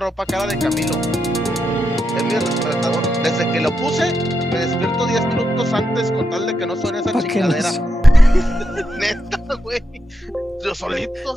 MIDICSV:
0, 0, Header, 1, 5, 480
1, 0, Start_track
1, 0, Key_signature, -5, "minor"
1, 0, Tempo, 422535
1, 332, Time_signature, 4, 2, 24, 8
1, 12472, End_track
2, 0, Start_track
2, 0, Title_t, "Nylon-string guitar"
2, 0, Program_c, 0, 24
2, 332, Note_on_c, 0, 65, 97
2, 670, Note_off_c, 0, 65, 0
2, 691, Note_on_c, 0, 63, 78
2, 1256, Note_off_c, 0, 63, 0
2, 1291, Note_on_c, 0, 65, 77
2, 1630, Note_off_c, 0, 65, 0
2, 1654, Note_on_c, 0, 69, 78
2, 2217, Note_off_c, 0, 69, 0
2, 2252, Note_on_c, 0, 70, 92
2, 2703, Note_off_c, 0, 70, 0
2, 2735, Note_on_c, 0, 72, 75
2, 3410, Note_off_c, 0, 72, 0
2, 3451, Note_on_c, 0, 73, 79
2, 4128, Note_off_c, 0, 73, 0
2, 4175, Note_on_c, 0, 69, 91
2, 4512, Note_off_c, 0, 69, 0
2, 4533, Note_on_c, 0, 65, 73
2, 5097, Note_off_c, 0, 65, 0
2, 5134, Note_on_c, 0, 66, 74
2, 5472, Note_off_c, 0, 66, 0
2, 5491, Note_on_c, 0, 70, 87
2, 6056, Note_off_c, 0, 70, 0
2, 6095, Note_on_c, 0, 72, 102
2, 6545, Note_off_c, 0, 72, 0
2, 6570, Note_on_c, 0, 69, 93
2, 7022, Note_off_c, 0, 69, 0
2, 7052, Note_on_c, 0, 65, 76
2, 7729, Note_off_c, 0, 65, 0
2, 7766, Note_on_c, 0, 65, 86
2, 7972, Note_off_c, 0, 65, 0
2, 8011, Note_on_c, 0, 65, 83
2, 9406, Note_off_c, 0, 65, 0
2, 12472, End_track
3, 0, Start_track
3, 0, Title_t, "String section"
3, 0, Program_c, 1, 48
3, 334, Note_on_c, 1, 46, 81
3, 334, Note_on_c, 1, 61, 73
3, 334, Note_on_c, 1, 77, 88
3, 4135, Note_off_c, 1, 46, 0
3, 4135, Note_off_c, 1, 61, 0
3, 4172, Note_on_c, 1, 45, 80
3, 4172, Note_on_c, 1, 60, 74
3, 7967, Note_off_c, 1, 77, 0
3, 7973, Note_off_c, 1, 45, 0
3, 7973, Note_off_c, 1, 60, 0
3, 8012, Note_on_c, 1, 46, 83
3, 8012, Note_on_c, 1, 61, 73
3, 8012, Note_on_c, 1, 65, 89
3, 8013, Note_on_c, 1, 53, 76
3, 11376, Note_off_c, 1, 46, 0
3, 11377, Note_off_c, 1, 53, 0
3, 11377, Note_off_c, 1, 61, 0
3, 11377, Note_off_c, 1, 65, 0
3, 12472, End_track
4, 0, Start_track
4, 0, Title_t, "Tine electric piano"
4, 0, Program_c, 2, 4
4, 324, Note_on_c, 2, 46, 89
4, 563, Control_c, 2, 64, 127
4, 568, Note_on_c, 2, 49, 72
4, 812, Note_on_c, 2, 53, 74
4, 1055, Note_on_c, 2, 58, 89
4, 1282, Note_on_c, 2, 61, 75
4, 1521, Note_off_c, 2, 58, 0
4, 1528, Note_off_c, 2, 46, 0
4, 1535, Note_on_c, 2, 58, 83
4, 1770, Note_off_c, 2, 49, 0
4, 2012, Note_off_c, 2, 53, 0
4, 2012, Note_on_c, 2, 49, 76
4, 2248, Note_on_c, 2, 46, 87
4, 2477, Note_off_c, 2, 49, 0
4, 2487, Note_off_c, 2, 61, 0
4, 2491, Note_on_c, 2, 49, 74
4, 2728, Note_on_c, 2, 53, 79
4, 2734, Note_off_c, 2, 58, 0
4, 2964, Note_on_c, 2, 58, 88
4, 3219, Note_on_c, 2, 61, 75
4, 3436, Note_off_c, 2, 58, 0
4, 3449, Note_on_c, 2, 58, 76
4, 3450, Note_off_c, 2, 46, 0
4, 3691, Note_off_c, 2, 49, 0
4, 3925, Note_on_c, 2, 49, 72
4, 3930, Note_off_c, 2, 53, 0
4, 4169, Note_off_c, 2, 49, 0
4, 4171, Note_off_c, 2, 58, 0
4, 4176, Note_off_c, 2, 61, 0
4, 4185, Control_c, 2, 64, 0
4, 4363, Control_c, 2, 64, 127
4, 4413, Note_on_c, 2, 48, 74
4, 5132, Note_on_c, 2, 60, 76
4, 5374, Note_on_c, 2, 53, 79
4, 5613, Note_off_c, 2, 48, 0
4, 5852, Note_on_c, 2, 48, 86
4, 6107, Control_c, 2, 64, 0
4, 6332, Note_off_c, 2, 60, 0
4, 6573, Note_off_c, 2, 53, 0
4, 7052, Note_off_c, 2, 48, 0
4, 12472, End_track
5, 0, Start_track
5, 0, Title_t, "Drums"
5, 332, Note_on_c, 9, 42, 84
5, 446, Note_off_c, 9, 42, 0
5, 450, Note_on_c, 9, 42, 45
5, 564, Note_off_c, 9, 42, 0
5, 571, Note_on_c, 9, 42, 73
5, 684, Note_off_c, 9, 42, 0
5, 691, Note_on_c, 9, 42, 55
5, 805, Note_off_c, 9, 42, 0
5, 812, Note_on_c, 9, 42, 60
5, 873, Note_off_c, 9, 42, 0
5, 873, Note_on_c, 9, 42, 60
5, 933, Note_off_c, 9, 42, 0
5, 933, Note_on_c, 9, 42, 62
5, 992, Note_off_c, 9, 42, 0
5, 992, Note_on_c, 9, 42, 62
5, 1052, Note_off_c, 9, 42, 0
5, 1052, Note_on_c, 9, 42, 83
5, 1166, Note_off_c, 9, 42, 0
5, 1172, Note_on_c, 9, 42, 56
5, 1286, Note_off_c, 9, 42, 0
5, 1292, Note_on_c, 9, 42, 67
5, 1405, Note_off_c, 9, 42, 0
5, 1414, Note_on_c, 9, 42, 56
5, 1528, Note_off_c, 9, 42, 0
5, 1534, Note_on_c, 9, 42, 75
5, 1647, Note_off_c, 9, 42, 0
5, 1653, Note_on_c, 9, 42, 54
5, 1766, Note_off_c, 9, 42, 0
5, 1773, Note_on_c, 9, 42, 87
5, 1886, Note_off_c, 9, 42, 0
5, 2253, Note_on_c, 9, 42, 84
5, 2367, Note_off_c, 9, 42, 0
5, 2371, Note_on_c, 9, 42, 46
5, 2485, Note_off_c, 9, 42, 0
5, 2493, Note_on_c, 9, 42, 74
5, 2606, Note_off_c, 9, 42, 0
5, 2612, Note_on_c, 9, 42, 57
5, 2726, Note_off_c, 9, 42, 0
5, 2733, Note_on_c, 9, 42, 62
5, 2793, Note_off_c, 9, 42, 0
5, 2793, Note_on_c, 9, 42, 61
5, 2852, Note_off_c, 9, 42, 0
5, 2852, Note_on_c, 9, 42, 60
5, 2913, Note_off_c, 9, 42, 0
5, 2913, Note_on_c, 9, 42, 61
5, 2972, Note_off_c, 9, 42, 0
5, 2972, Note_on_c, 9, 42, 83
5, 3086, Note_off_c, 9, 42, 0
5, 3092, Note_on_c, 9, 42, 58
5, 3206, Note_off_c, 9, 42, 0
5, 3211, Note_on_c, 9, 42, 67
5, 3325, Note_off_c, 9, 42, 0
5, 3333, Note_on_c, 9, 42, 58
5, 3446, Note_off_c, 9, 42, 0
5, 3453, Note_on_c, 9, 42, 72
5, 3567, Note_off_c, 9, 42, 0
5, 3572, Note_on_c, 9, 42, 56
5, 3686, Note_off_c, 9, 42, 0
5, 3693, Note_on_c, 9, 42, 90
5, 3807, Note_off_c, 9, 42, 0
5, 4172, Note_on_c, 9, 42, 83
5, 4286, Note_off_c, 9, 42, 0
5, 4290, Note_on_c, 9, 42, 46
5, 4404, Note_off_c, 9, 42, 0
5, 4412, Note_on_c, 9, 42, 74
5, 4525, Note_off_c, 9, 42, 0
5, 4532, Note_on_c, 9, 42, 57
5, 4645, Note_off_c, 9, 42, 0
5, 4653, Note_on_c, 9, 42, 63
5, 4712, Note_off_c, 9, 42, 0
5, 4712, Note_on_c, 9, 42, 61
5, 4773, Note_off_c, 9, 42, 0
5, 4773, Note_on_c, 9, 42, 63
5, 4831, Note_off_c, 9, 42, 0
5, 4831, Note_on_c, 9, 42, 60
5, 4891, Note_off_c, 9, 42, 0
5, 4891, Note_on_c, 9, 42, 82
5, 5005, Note_off_c, 9, 42, 0
5, 5010, Note_on_c, 9, 42, 58
5, 5124, Note_off_c, 9, 42, 0
5, 5131, Note_on_c, 9, 42, 64
5, 5244, Note_off_c, 9, 42, 0
5, 5252, Note_on_c, 9, 42, 57
5, 5366, Note_off_c, 9, 42, 0
5, 5373, Note_on_c, 9, 42, 72
5, 5486, Note_off_c, 9, 42, 0
5, 5491, Note_on_c, 9, 42, 54
5, 5604, Note_off_c, 9, 42, 0
5, 5612, Note_on_c, 9, 42, 87
5, 5726, Note_off_c, 9, 42, 0
5, 12472, End_track
0, 0, End_of_file